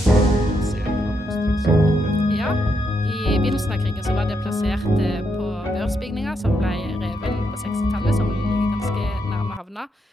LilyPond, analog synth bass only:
\new Staff \with { instrumentName = "Analog synth bass" } { \clef bass \time 4/4 \key gis \minor \tempo 4 = 75 gis,8 gis,8 gis,8 gis8 gis,8 gis8 gis,8 gis,8 | gis,8 gis,8 gis,8 gis8 gis,8 gis8 gis,8 gis,8 | gis,8 gis,8 gis,8 gis8 gis,8 gis8 gis,8 gis,8 | }